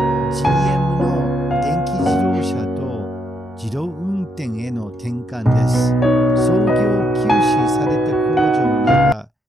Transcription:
0.00 0.46 C#2 medium
0.00 0.43 A#3 soft
0.00 0.43 C#4 soft
0.00 0.43 F#4 soft
0.00 0.45 G#5 medium
0.00 0.45 A#5 medium
0.45 0.97 C#2 soft
0.45 1.51 G#5 medium
0.99 2.04 B3 soft
0.99 2.04 C#4 soft
0.99 2.04 F4 soft
1.51 2.07 F5 medium
1.99 5.37 F#2 soft
2.05 5.40 A#3 soft
2.05 5.41 C#4 soft
2.05 5.41 F#4 soft
2.05 4.89 F#5 soft
5.46 8.85 B1 soft
5.74 6.24 B3 soft
6.02 6.56 D#4 soft
6.02 6.68 C#5 medium
6.37 6.89 F#4 soft
6.67 7.19 B4 soft
6.67 7.30 D#5 medium
7.00 7.48 F#4 soft
7.29 7.76 D#4 soft
7.29 8.38 G#5 medium
7.58 8.02 F#4 soft
7.87 8.28 B4 soft
8.12 8.53 F#4 soft
8.37 8.79 D#4 soft
8.37 8.88 F#5 medium
8.64 8.89 B3 soft
8.87 9.12 C#2 medium
8.87 9.12 F5 medium

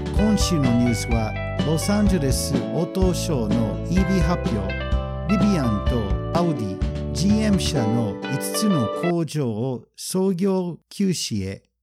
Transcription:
0.00 0.13 D2 medium
0.00 0.14 D4 soft
0.00 0.16 F#4 soft
0.00 0.16 A4 soft
0.06 snare medium
0.15 0.39 G1 medium
0.15 0.62 G3 medium
0.15 0.62 D4 medium
0.15 0.64 G4 medium
0.15 0.64 B4 medium
0.15 kick medium
0.15 closed hi-hat medium
0.19 0.40 B4 medium
0.40 1.08 G1 medium
0.40 0.63 D5 medium
0.40 kick medium
0.63 0.87 G3 medium
0.63 0.88 D4 medium
0.63 0.88 G4 medium
0.63 0.85 B4 medium
0.63 0.89 E5 medium
0.63 snare loud
0.63 closed hi-hat medium
0.86 1.11 D4 soft
0.86 1.12 G4 soft
0.86 1.11 B4 soft
0.86 1.09 F#5 medium
1.00 snare soft
1.10 2.07 G1 medium
1.10 1.56 G3 medium
1.10 1.56 D4 medium
1.10 1.58 G4 medium
1.10 1.59 B4 medium
1.10 1.36 G5 medium
1.10 kick loud
1.10 closed hi-hat medium
1.36 1.59 E5 medium
1.57 1.82 G3 medium
1.57 1.82 D4 medium
1.57 1.81 G4 medium
1.57 1.79 B4 medium
1.57 1.81 D5 medium
1.57 snare loud
1.57 closed hi-hat medium
1.81 2.06 D4 soft
1.81 2.06 G4 soft
1.81 2.06 B4 soft
1.81 3.21 C#5 medium
2.05 2.29 A1 medium
2.05 2.50 A2 medium
2.05 2.52 E3 medium
2.05 2.51 A3 medium
2.05 2.52 C#4 medium
2.05 2.53 E4 medium
2.05 2.53 C#5 medium
2.05 kick loud
2.05 closed hi-hat medium
2.31 2.53 E2 medium
2.31 kick medium
2.52 2.77 A2 medium
2.52 2.77 E3 medium
2.52 2.77 A3 medium
2.52 2.78 C#4 medium
2.52 2.78 E4 medium
2.52 2.76 C#5 medium
2.52 snare loud
2.52 closed hi-hat medium
2.77 3.00 A3 soft
2.77 3.01 C#4 soft
2.77 3.02 E4 medium
2.77 3.01 C#5 medium
3.01 3.93 A1 loud
3.01 3.49 A3 medium
3.01 3.50 C#4 medium
3.01 3.50 E4 medium
3.01 3.50 C#5 medium
3.01 kick loud
3.01 closed hi-hat medium
3.49 3.73 A2 medium
3.49 3.74 E3 medium
3.49 3.74 A3 medium
3.49 3.74 C#4 medium
3.49 3.73 E4 medium
3.49 3.72 C#5 medium
3.49 snare loud
3.49 closed hi-hat medium
3.73 3.97 A3 soft
3.73 3.97 C#4 soft
3.73 3.97 E4 medium
3.73 3.97 C#5 medium
3.96 4.19 C2 medium
3.96 4.43 C3 medium
3.96 4.43 E3 medium
3.96 4.43 G3 medium
3.96 4.44 C4 medium
3.96 4.45 E4 medium
3.96 4.21 C5 medium
3.96 4.45 C5 medium
3.96 kick loud
3.96 closed hi-hat medium
4.21 4.88 C2 medium
4.21 4.69 B4 medium
4.21 kick medium
4.44 4.68 C3 medium
4.44 4.68 E3 medium
4.44 4.68 G3 medium
4.44 4.68 C4 medium
4.44 4.68 E4 medium
4.44 4.67 C5 medium
4.44 snare loud
4.44 closed hi-hat medium
4.68 4.90 G3 soft
4.68 4.91 C4 soft
4.68 4.92 E4 soft
4.68 4.92 C5 soft
4.68 4.81 C5 medium
4.80 5.29 D5 medium
4.91 5.87 C2 medium
4.91 5.39 G3 medium
4.91 5.39 C4 medium
4.91 5.39 E4 medium
4.91 5.39 C5 medium
4.91 kick medium
4.91 closed hi-hat medium
5.30 5.63 E5 loud
5.38 5.62 C3 medium
5.38 5.63 E3 medium
5.38 5.63 G3 medium
5.38 5.63 C4 medium
5.38 5.62 E4 medium
5.38 5.61 C5 medium
5.38 snare loud
5.38 closed hi-hat medium
5.62 5.86 G3 soft
5.62 5.86 C4 soft
5.62 5.87 E4 soft
5.62 5.86 C5 medium
5.62 5.85 D5 medium
5.86 6.09 D2 medium
5.86 6.32 D3 medium
5.86 6.33 A3 medium
5.86 6.33 D4 medium
5.86 6.34 F#4 medium
5.86 6.77 D5 medium
5.86 6.35 D5 medium
5.86 kick loud
5.86 closed hi-hat medium
6.10 6.32 A1 medium
6.10 kick medium
6.33 6.57 D3 medium
6.33 6.58 A3 medium
6.33 6.57 D4 medium
6.33 6.55 F#4 medium
6.33 6.54 D5 medium
6.33 snare loud
6.33 closed hi-hat medium
6.55 6.81 D4 soft
6.55 6.81 F#4 soft
6.55 6.80 D5 medium
6.80 7.72 D2 loud
6.80 7.28 A3 medium
6.80 7.29 D4 medium
6.80 7.29 F#4 medium
6.80 7.30 D5 medium
6.80 kick loud
6.80 snare medium
6.95 snare medium
7.17 high tom medium
7.29 7.52 D3 medium
7.29 7.52 A3 medium
7.29 7.53 D4 medium
7.29 7.51 F#4 medium
7.29 7.50 D5 medium
7.29 mid tom medium
7.51 7.74 D4 soft
7.51 7.76 F#4 medium
7.51 7.75 D5 medium
7.51 floor tom medium
7.65 floor tom medium
7.75 7.99 G3 loud
7.75 9.11 G3 medium
7.75 7.99 D4 loud
7.75 9.11 D4 medium
7.75 9.11 A4 medium
7.75 7.98 A4 medium
7.75 9.11 B4 medium
7.75 7.96 B4 loud
7.97 8.22 D4 soft
7.97 8.22 A4 medium
7.97 8.22 B4 medium
8.22 8.68 G3 medium
8.22 8.68 D4 medium
8.22 8.69 A4 medium
8.22 8.71 B4 medium
8.22 8.53 B4 medium
8.54 8.69 D5 medium
8.68 8.93 G3 medium
8.68 8.93 D4 medium
8.68 8.93 A4 medium
8.68 8.92 B4 medium
8.68 9.03 D5 loud
8.93 9.11 D4 soft
8.93 9.11 A4 medium
8.93 9.11 B4 medium
9.03 9.11 E5 medium

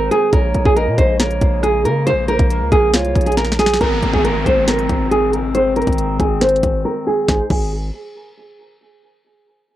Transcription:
0.00 0.29 D#3 medium
0.00 3.64 G#3 medium
0.00 0.29 C4 medium
0.00 0.29 C5 loud
0.11 0.30 G#4 medium
0.11 closed hi-hat medium
0.33 0.54 A#1 loud
0.33 3.64 C#3 medium
0.33 3.64 A#3 medium
0.33 0.64 A#4 loud
0.33 0.74 C#5 loud
0.33 kick loud
0.33 closed hi-hat medium
0.54 0.65 A#1 loud
0.54 closed hi-hat medium
0.65 0.89 A#1 loud
0.65 0.75 G#4 medium
0.65 kick loud
0.76 0.95 A#4 medium
0.76 1.17 D#5 medium
0.76 closed hi-hat medium
0.87 0.98 A#2 loud
0.98 1.40 A#1 loud
0.98 1.17 C5 medium
0.98 kick loud
0.98 closed hi-hat medium
1.20 1.61 A#4 medium
1.20 1.61 C#5 loud
1.20 snare loud
1.20 closed hi-hat medium
1.31 closed hi-hat medium
1.41 1.87 A#1 loud
1.41 kick medium
1.41 closed hi-hat medium
1.63 1.82 G#4 medium
1.63 cross-stick medium
1.63 closed hi-hat medium
1.85 2.14 C#3 loud
1.85 2.03 A#4 medium
1.85 closed hi-hat medium
2.07 2.25 C5 loud
2.07 2.48 C5 loud
2.07 closed hi-hat medium
2.12 2.38 A#1 loud
2.28 2.69 A#4 medium
2.28 closed hi-hat soft
2.28 open hi-hat medium
2.39 2.63 A#1 loud
2.39 kick loud
2.39 closed hi-hat medium
2.50 2.91 A#4 medium
2.50 closed hi-hat medium
2.61 2.72 C#2 loud
2.72 2.95 A#1 loud
2.72 2.90 G#4 medium
2.72 kick loud
2.72 closed hi-hat medium
2.94 3.14 C2 loud
2.94 3.24 F4 medium
2.94 3.35 C#5 loud
2.94 snare loud
2.94 closed hi-hat medium
3.05 closed hi-hat medium
3.16 3.78 A#1 loud
3.16 kick medium
3.16 closed hi-hat medium
3.21 closed hi-hat medium
3.26 3.36 G#4 medium
3.26 closed hi-hat medium
3.32 closed hi-hat medium
3.37 3.56 A#4 medium
3.37 snare medium
3.37 closed hi-hat medium
3.45 snare medium
3.52 snare medium
3.59 3.77 G#4 medium
3.59 snare medium
3.59 closed hi-hat medium
3.66 snare loud
3.74 snare loud
3.81 4.02 G#1 loud
3.81 7.25 D#3 medium
3.81 7.25 G#3 medium
3.81 7.25 C4 medium
3.81 4.11 A#4 medium
3.81 kick loud
3.81 closed hi-hat medium
3.81 downlifter medium
4.02 4.13 G#1 loud
4.02 closed hi-hat medium
4.13 4.45 G#1 loud
4.13 4.23 G#4 medium
4.13 kick loud
4.24 4.43 A#4 medium
4.24 closed hi-hat medium
4.46 4.88 G#1 loud
4.46 4.64 C5 medium
4.46 kick loud
4.46 closed hi-hat medium
4.68 5.08 A#4 medium
4.68 snare loud
4.68 closed hi-hat medium
4.79 closed hi-hat medium
4.89 5.83 G#1 loud
4.89 kick medium
4.89 closed hi-hat medium
5.11 5.30 G#4 medium
5.11 closed hi-hat medium
5.33 5.51 A#4 medium
5.33 closed hi-hat medium
5.55 5.73 C5 loud
5.55 closed hi-hat medium
5.76 6.17 A#4 medium
5.76 closed hi-hat soft
5.76 open hi-hat medium
5.82 closed hi-hat soft
5.87 6.19 G#1 loud
5.87 kick loud
5.87 closed hi-hat medium
5.93 closed hi-hat medium
5.98 closed hi-hat medium
6.20 6.62 G#1 loud
6.20 6.38 G#4 medium
6.20 kick loud
6.20 closed hi-hat medium
6.41 6.82 C5 medium
6.41 snare loud
6.41 closed hi-hat soft
6.49 closed hi-hat medium
6.56 closed hi-hat medium
6.63 6.84 G#1 loud
6.63 kick medium
6.63 closed hi-hat medium
6.85 7.03 A#4 medium
7.07 7.25 G#4 medium
7.28 7.41 G#1 loud
7.28 7.49 G#3 medium
7.28 7.49 D#4 medium
7.28 7.41 G#4 medium
7.28 7.49 C5 medium
7.28 kick loud
7.28 snare medium
7.50 7.91 G#1 loud
7.50 7.70 G#4 medium
7.50 kick loud
7.50 crash medium

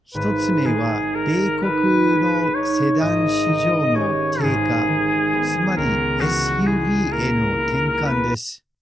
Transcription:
0.15 3.00 G#1 soft
0.15 0.67 B4 soft
0.65 3.04 D#3 soft
0.65 1.16 G#4 soft
1.15 2.08 G#4 soft
1.15 1.64 A#4 soft
1.62 2.55 D#4 soft
1.62 2.56 B4 medium
2.09 3.05 G#4 soft
2.55 5.80 D#4 soft
2.55 3.00 C#5 soft
3.01 4.41 G#1 soft
3.01 3.97 D#5 medium
3.48 4.45 D#3 soft
3.95 4.46 C#4 soft
3.95 4.46 G4 soft
3.95 4.43 C#5 medium
4.42 5.80 G#1 soft
4.42 5.76 G#4 medium
4.89 5.80 D#3 soft
5.33 5.80 B3 soft
5.33 5.80 G#4 soft
5.77 8.35 C#2 soft
5.77 6.22 A#4 medium
6.20 8.35 E3 soft
6.20 6.68 F#4 soft
6.66 7.58 E4 soft
6.66 7.14 G#4 soft
7.12 8.07 A#3 soft
7.12 8.07 A#4 medium
7.59 8.35 E4 soft
8.06 8.35 A#3 soft
8.06 8.35 B4 soft

